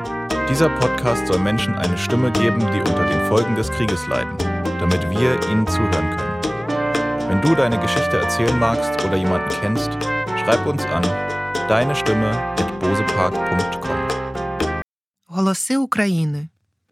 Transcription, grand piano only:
0.00 0.21 A#3 medium
0.00 0.21 A#4 medium
0.30 0.51 D#4 medium
0.30 0.51 D#5 medium
0.55 0.97 C4 medium
0.55 0.98 C5 medium
1.07 1.49 D#4 medium
1.07 1.49 D#5 medium
1.58 2.00 G3 medium
1.58 2.00 G4 medium
2.09 2.51 D#3 medium
2.09 2.51 D#4 medium
2.60 2.81 G3 medium
2.60 2.81 G4 medium
2.86 3.28 D3 medium
2.86 3.28 D4 medium
3.37 3.79 G3 medium
3.37 3.79 G4 medium
3.88 4.30 B3 medium
3.88 4.30 B4 medium
4.39 4.60 D4 medium
4.39 4.61 D5 medium
4.65 4.86 C4 medium
4.65 4.86 C5 medium
5.15 5.58 G#3 medium
5.15 5.58 G#4 medium
5.15 5.58 C5 medium
5.66 6.09 D#3 medium
5.66 6.09 D#4 medium
5.66 6.09 D#5 medium
6.18 6.60 G#3 medium
6.18 6.60 G#4 medium
6.18 6.60 C5 medium
6.68 6.90 D3 medium
6.68 6.90 D4 medium
6.68 6.90 D5 medium
6.95 7.37 D3 medium
6.95 7.37 D4 medium
6.95 7.37 D5 medium
7.46 7.67 F3 medium
7.46 7.67 F4 medium
7.46 7.67 A#4 medium
7.71 7.92 F3 medium
7.71 7.92 F4 medium
7.71 7.93 A#4 medium
7.97 8.18 D3 medium
7.97 8.18 D4 medium
7.97 8.18 D5 medium
8.22 8.64 F3 medium
8.22 8.65 F4 medium
8.22 8.65 A#4 medium
8.73 9.15 D3 medium
8.73 9.16 D4 medium
8.73 9.16 D5 medium
9.24 9.66 F#3 medium
9.24 9.66 F#4 medium
9.24 9.67 A4 medium
9.76 10.17 D3 medium
9.76 10.18 D4 medium
9.76 10.18 D5 medium
10.27 10.69 F#3 medium
10.27 10.69 F#4 medium
10.27 10.69 A4 medium
10.78 10.99 D3 medium
10.78 10.99 D4 medium
10.78 10.99 D5 medium
11.04 11.46 D3 medium
11.04 11.46 D4 medium
11.04 11.46 D5 medium
11.55 11.76 F3 medium
11.55 11.76 F4 medium
11.55 11.76 G4 medium
11.80 12.01 F3 medium
11.80 12.01 F4 medium
11.80 12.01 G4 medium
12.06 12.27 D3 medium
12.06 12.27 D4 medium
12.06 12.27 D5 medium
12.32 12.73 F3 medium
12.32 12.73 F4 medium
12.32 12.73 G4 medium
12.82 13.24 C3 medium
12.82 13.24 C4 medium
12.82 13.24 C5 medium
13.33 13.75 F3 medium
13.33 13.75 F4 medium
13.33 13.75 G4 medium
13.84 14.26 C3 medium
13.84 14.26 C4 medium
13.84 14.26 C5 medium
14.35 14.77 F3 medium
14.35 14.77 F4 medium
14.35 14.77 G4 medium

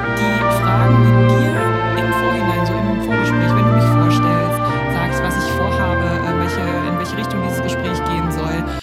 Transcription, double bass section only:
0.02 1.51 A#1 medium
1.56 3.08 A1 medium
3.11 4.69 A#1 medium
4.69 5.47 C2 medium
5.48 6.25 E1 medium
6.27 7.05 F1 medium
7.07 7.84 E1 medium
7.86 8.67 D2 medium
8.67 8.80 C2 soft

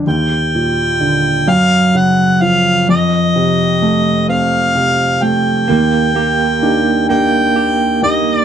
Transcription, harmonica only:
0.07 1.51 G5 medium
1.49 1.98 F5 medium
1.97 2.44 F#5 medium
2.42 2.88 F5 medium
2.90 4.25 D#5 medium
4.29 5.24 F5 medium
5.23 7.08 G5 medium
7.09 7.98 G5 medium
8.03 8.35 D#5 medium
8.35 8.45 D5 medium

